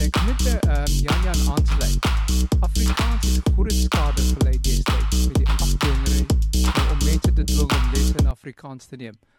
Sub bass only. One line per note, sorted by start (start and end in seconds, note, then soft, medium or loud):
0.39 0.56 B1 medium
0.87 1.03 F#1 loud
1.34 1.50 B1 medium
1.70 1.77 A1 medium
1.81 1.97 F#1 medium
2.28 2.45 B1 loud
2.76 2.92 B1 loud
3.23 3.39 B1 medium
3.59 3.66 B1 loud
3.70 3.86 B1 medium
4.17 4.34 B1 medium
4.64 4.81 F#1 loud
5.12 5.28 B1 medium
5.48 5.55 A1 medium
5.59 5.75 F#1 medium
6.06 6.22 B1 loud
6.53 6.70 B1 loud
7.01 7.17 B1 medium
7.37 7.44 B1 medium
7.48 7.64 B1 medium
7.95 8.11 B1 medium